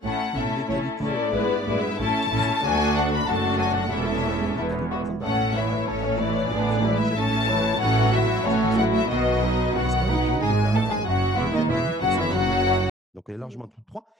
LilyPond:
<<
  \new Staff \with { instrumentName = "Violin section" } { \time 2/4 \key a \major \tempo 4 = 93 fis''8 e''8 cis''8 d''8~ | \tuplet 3/2 { d''4 e''8 } a''4 | gis''8 fis''16 b''16 a''8 gis''16 fis''16 | e''4 r4 |
fis''8 e''8 cis''8 d''8~ | \tuplet 3/2 { d''4 e''8 } a''4 | \key e \major fis''8 e''8 cis''8 fis''16 e''16 | dis''4 fis''4 |
gis''8 a''16 gis''16 fis''8 e''16 dis''16 | e''8 fis''16 e''16 fis''4 | }
  \new Staff \with { instrumentName = "Violin section" } { \time 2/4 \key a \major <e' a'>8 <e' a'>8 <e' a'>8 <e' a'>8 | <e' b'>8 <e' b'>8 <e' a'>8 <e' a'>8 | <fis' a'>4 <fis' a'>4 | <e' a'>4 e'8 fis'8 |
<cis' a'>8 <e' cis''>8 <cis' a'>8 <e' cis''>8 | <d' gis'>8 <e' b'>8 <cis' a'>8 <e' cis''>8 | \key e \major <fis' a'>8 <e' fis'>8 <fis' a'>8 <e' fis'>8 | fis'8 <dis' b'>8 fis'8 <dis' b'>8 |
gis'8 a'16 gis'16 fis'8 e'16 dis'16 | e'8 fis'16 e'16 fis'4 | }
  \new Staff \with { instrumentName = "Viola section" } { \time 2/4 \key a \major <a cis'>8 <a cis'>8 <a cis'>8 <a cis'>8 | <gis b>8 <gis b>8 <a cis'>8 <a cis'>8 | <a d'>4 <a d'>4 | <a cis'>4 <e b>8 r8 |
<a cis'>8 <e a>8 <a cis'>8 <e a>8 | <d b>8 <e gis>8 <a cis'>8 <e a>8 | \key e \major <e cis'>8 <fis a>8 <e cis'>8 <fis a>8 | <dis b>8 <fis dis'>8 <dis b>8 <fis dis'>8 |
gis8 a16 gis16 fis8 e16 dis16 | e8 fis16 e16 fis4 | }
  \new Staff \with { instrumentName = "Cello section" } { \clef bass \time 2/4 \key a \major a,8 a,8 a,8 a,8 | a,8 a,8 a,8 a,8 | d,4 fis,4 | e,4 e,8 r8 |
a,4 a,4 | a,4 a,4 | \key e \major a,4 a,4 | b,4 b,8 a,8 |
gis,8 a,16 gis,16 fis,8 e,16 dis,16 | e,8 fis,16 e,16 fis,4 | }
  \new Staff \with { instrumentName = "Double bass section" } { \clef bass \time 2/4 \key a \major a,,8 a,,8 a,,8 a,,8 | a,,8 a,,8 a,,8 a,,8 | d,4 fis,,4 | e,,4 e,,8 r8 |
a,,4 a,,4 | a,,4 a,,4 | \key e \major a,,4 a,,4 | b,,4 b,,4 |
gis,,8 a,,16 r16 fis,,8 e,,16 r16 | e,,8 fis,,16 r16 fis,,4 | }
>>